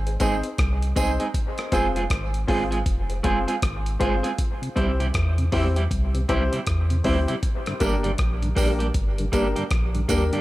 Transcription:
Already playing: G#1
0.06 G#4 C5, closed hi-hat
0.20 G#1 G#3 C4 D#4 G#4 C5, kick, closed hi-hat, tambourine
0.43 closed hi-hat
0.58 C2, kick, cross-stick, closed hi-hat
0.82 closed hi-hat
0.96 C2 G#3 C4 D#4 G#4 C5, kick, closed hi-hat, tambourine
1.20 G#3 C4 D#4 G#4, closed hi-hat
1.34 kick, closed hi-hat
1.58 cross-stick, closed hi-hat
1.72 F1 G#3 C4 F4 G#4 C5, kick, closed hi-hat, tambourine
1.96 G#3 C4 F4 G#4, closed hi-hat
2.10 G#1, kick, cross-stick, closed hi-hat
2.34 closed hi-hat
2.47 G#1 G#3 C4 F4 G#4 C5, kick, open hi-hat
2.71 G#3 C4 F4 G#4, closed hi-hat
2.86 F1, kick, closed hi-hat
3.09 G#4 C5, closed hi-hat
3.23 F1 G#3 C4 F4 G#4 C5, kick, closed hi-hat
3.48 G#3 C4 F4 G#4, closed hi-hat
3.62 G#1, kick, cross-stick, closed hi-hat
3.86 closed hi-hat
3.99 G1 G#3 C4 F4 G#4 C5, kick, closed hi-hat
4.23 G#3 C4 F4 G#4, closed hi-hat
4.38 kick, closed hi-hat
4.62 C3, closed hi-hat
4.75 C2 G3 C4 E4 G4 C5, kick, closed hi-hat
5.00 C3 G3 C4 E4 G4, closed hi-hat
5.14 E2, kick, cross-stick, closed hi-hat
5.38 C3, closed hi-hat
5.52 E2 G3 C4 E4 G4 C5, kick, open hi-hat
5.76 G3 C4 E4 G4, closed hi-hat
5.91 C2, kick, closed hi-hat
6.14 C3 G4 C5, closed hi-hat
6.28 C2 G3 C4 E4 G4 C5, kick, closed hi-hat
6.52 C3 G3 C4 E4 G4, closed hi-hat
6.67 E2, kick, cross-stick, closed hi-hat
6.90 C3, closed hi-hat
7.04 D2 G3 C4 E4 G4 C5, kick, open hi-hat
7.28 C3 G3 C4 E4 G4, closed hi-hat
7.43 kick, closed hi-hat
7.66 G2 D3, cross-stick, closed hi-hat
7.80 G1 G3 A#3 D4 G4 A#4, kick, closed hi-hat, tambourine
8.03 G2 D3 G3 A#3 D4 G4, closed hi-hat
8.18 A#1, kick, cross-stick, closed hi-hat
8.42 G2 D3, closed hi-hat
8.55 A#1 G3 A#3 D4 G4 A#4, kick, open hi-hat, tambourine
8.79 G3 A#3 D4 G4, closed hi-hat
8.94 G1, kick, closed hi-hat
9.18 G2 D3 G4 A#4, closed hi-hat
9.32 G1 G3 A#3 D4 G4 A#4, kick, closed hi-hat, tambourine
9.56 G2 D3 G3 A#3 D4 G4, closed hi-hat
9.71 A#1, kick, cross-stick, closed hi-hat
9.94 G2 D3, closed hi-hat
10.08 D#2 G3 A#3 D4 G4 A#4, kick, closed hi-hat, tambourine
10.32 G2 D3 G3 A#3 D4 G4, closed hi-hat

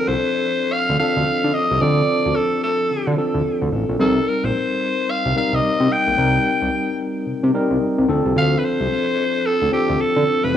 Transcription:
Already playing: F3 C4 D4 A4
0.07 C2 C5
0.72 F5
0.89 D2
0.99 F3 C4 D4 A4 F5
1.17 D2
1.44 D3
1.54 D#5
1.71 C2
1.81 D2 F3 C4 D4 A4 D5
2.26 D2
2.36 A4
2.63 A4
2.91 D3
3.07 D3
3.17 F3 C4 D4 A4
3.34 D2
3.62 D2
3.72 A1
3.89 A#1
3.99 C2 G3 C4 D#4 A4 A#4
4.28 A#4
4.44 A#1 C5
5.10 F5
5.26 C2
5.35 G3 C4 D#4 A#4 F5
5.53 C2 D#5
5.80 C3
5.92 G5
6.07 A#1
6.17 C2 G3 C4 D#4 A#4
6.62 C2
7.26 C3
7.43 C3
7.54 G3 C4 D#4 A#4
7.71 C2
7.98 C2
8.08 D2 F3 C4 D4 A4
8.25 C2
8.36 D2 F5
8.58 B4
8.64 C5
8.80 C2
9.46 A4
9.62 D2
9.72 F3 C4 D4 G4 A4
9.89 D2
10.01 A4
10.16 D3
10.44 F1 B4
10.54 F3

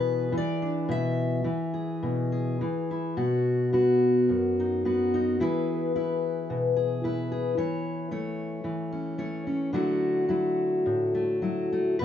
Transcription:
Already playing: B2 E3 G#4 B4
0.32 E3
0.37 D5
0.62 D4
0.89 B2 E5
1.44 E3
1.74 G#4
2.03 B2
2.32 G#4
2.61 E3
2.91 E4
3.17 B2 F#4
3.73 B3 F#4
4.29 F#2
4.60 D#4
4.85 B3 F#4
5.14 D#4
5.40 E3 E4 G#4 B4
5.96 E4 B4
6.50 B2
6.76 G#4
7.04 E4 B4
7.32 G#4
7.57 E3 C#5
8.11 A3 C#5
8.64 E3
8.92 C#4
9.18 A3 C#5
9.47 C#4
9.73 D3 F#3 A3 E4 F#4
10.29 F#3 E4
10.86 A2
11.15 A3
11.42 F#3 E4
11.72 A3
11.99 B2 B4

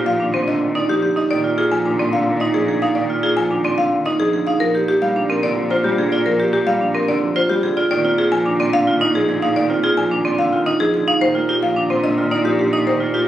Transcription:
Already playing: A#2 F4 G4
0.06 F3 F5
0.20 D#3 D4
0.34 C4 C5
0.48 D3 D#5
0.61 D#3
0.75 D#4 D5
0.89 F3 G4
1.02 D3 G4
1.16 D#4 D#5
1.30 A#2 D#3 D5
1.44 F4
1.58 F4 G#4
1.72 F3 G#5
1.86 D#3 D4
1.99 C4 D5
2.13 D3 F5
2.27 D#3
2.40 D#4 D#5
2.54 F3 G#4
2.68 D3 G#4
2.82 D#4 F5
2.95 D#3 D5
3.10 F4
3.23 F4 G#4
3.37 F3 G#5
3.51 D#3 D4
3.64 C4 D5
3.78 D3 F5
3.92 D#3
4.06 D#4 D#5
4.20 F3 G#4
4.33 D3 G#4
4.47 D#4 F5
4.60 A#2 F3 A#4
4.75 G4
4.88 G4
5.02 G3 F5
5.16 F3 D4
5.30 C4 A#4
5.43 D3 D5
5.57 F3
5.71 F4 C5
5.84 G3 G4
5.98 D3 G#4
6.12 F4 D5
6.26 F3 A#4
6.40 G4
6.53 G4
6.67 G3 F5
6.80 F3 D4
6.95 C4 A#4
7.08 D3 D5
7.22 F3
7.36 F4 C5
7.49 G3 G4
7.63 D3 G#4
7.77 F4 D5
7.91 A#2 D#3 D5
8.05 C4 F4
8.18 F4 G#4
8.32 F3 G#5
8.46 D#3 D4
8.60 C4 D5
8.73 D3 F5
8.87 D#3 F4
9.01 D#4 D#5
9.15 F3 G#4
9.29 D3 G#4
9.42 D#4 F5
9.56 D#3 D5
9.70 C4 F4
9.84 F4 G#4
9.97 F3 G#5
10.11 D#3 D4
10.25 C4 D5
10.39 D3 F5
10.52 D#3 F4
10.66 D#4 D#5
10.80 F3 G#4
10.94 D3 G#4
11.08 D#4 F5
11.21 A#2 D#3 C5
11.35 A#3 F4
11.49 F4 G4
11.62 F3 F5
11.76 D#3 D4
11.90 C4 C5
12.04 D3 D#5
12.17 D#3 F4
12.31 D#4 D5
12.45 F3 G4
12.59 D3 G4
12.73 D#4 D#5
12.86 D#3 C5
13.00 A#3 F4
13.14 F4 G4

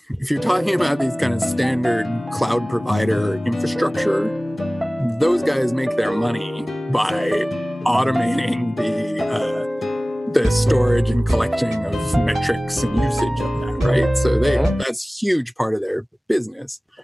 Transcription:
0.36 C3 E3 B3 D4 B4
0.57 C5
0.78 E3 B3 D4 D5
1.00 E5
1.20 G2
1.41 E3 B3 D4 E5
1.63 G5
1.83 F3 C4 D#4 F5
2.05 C#3
2.27 G#5
2.46 F3 C4 D#4
2.88 G#2
3.10 F3 C4 D#4
3.52 E3 B3 D4
3.73 C3 B4
3.94 E3 D4 C5
4.57 G2 E3 B3 D4 D5
4.81 E5
5.20 B3 D4 G4
5.41 E3 C#5
5.86 D5
6.05 C#4 F4 G4 A#4
6.26 D#3
6.67 C#4 F4 G4
7.09 D3 F3 C4 E4 C5
7.31 D5
7.51 F3 C4 E4
7.93 A2 E5
8.14 F3 C4 F5
8.76 E3 C4 D4 G#4 D5
9.18 C4 D4 G#4 E5
9.41 C5
9.81 C4 D4 G#4
10.42 A1 A3 C4 G4 A4 B4, kick, cross-stick, closed hi-hat
10.46 B4 G5 B5
10.66 C4 G4 C5, closed hi-hat
10.87 closed hi-hat
11.08 kick, closed hi-hat
11.29 E2 E3 C4 G4 B4 D5, kick, cross-stick, closed hi-hat
11.50 E5, closed hi-hat
11.71 cross-stick, closed hi-hat
11.92 D#4 G#4 C5, kick, closed hi-hat
12.10 F1 F3 D#4 G#4 C5 F5, kick, closed hi-hat
12.16 F5
12.34 G5, cross-stick, closed hi-hat
12.56 closed hi-hat
12.76 D4 G#4 C5, kick, closed hi-hat
12.94 A#1 A#3 C4 G#4 G#5, kick, closed hi-hat
12.98 A#4 D5
13.18 A#5, cross-stick, closed hi-hat
13.39 D4 G#4 C5, closed hi-hat
13.60 kick, closed hi-hat
13.78 C2 C4 E4 B4 B5, kick, cross-stick, closed hi-hat
13.82 B4 D5
14.01 C5, closed hi-hat
14.23 closed hi-hat
14.44 E4 B4 D5, kick, closed hi-hat
14.64 G2 G3 D5, kick, cross-stick, closed hi-hat

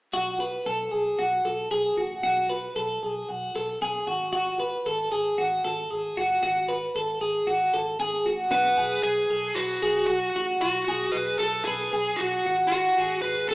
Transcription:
0.13 B1 F#4
0.40 B4
0.66 B1 A4
0.92 B1 G#4
1.18 B1 F#4
1.45 B1 A4
1.71 B1 G#4
1.97 A1 F#4
2.23 B1 F#4
2.49 B4
2.76 B1 A4
3.03 B1 G#4
3.29 B1 F#4
3.54 B1 A4
3.81 B1 G#4
4.06 G#1 F#4
4.33 F#4
4.60 B4
4.86 G#1 A4
5.12 G#1 G#4
5.38 G#1 F#4
5.64 G#1 A4
5.91 G#1 G#4
6.17 F#1 F#4
6.43 G#1 F#4
6.69 B4
6.95 G#1 A4
7.21 G#1 G#4
7.47 G#1 F#4
7.73 G#1 A4
7.99 G#1 G#4
8.25 A1 F#4
8.51 B1 F#4 B4
8.77 B1 G#4
9.03 B1 G#4
9.30 B1 A4
9.55 B1 F#4 B4
9.82 B1 G#4
10.07 B1 F#4
10.35 A1 F#4
10.61 B1 F#4
10.88 B1 G#4
11.12 B1 B4
11.39 B1 A4
11.65 B1 G#4 B4
11.93 B1 G#4
12.17 B1 F#4
12.45 G#1 F#4
12.68 F#4
12.72 F#4
12.98 G#1 G#4
13.22 G#1 B4
13.49 G#1 A4

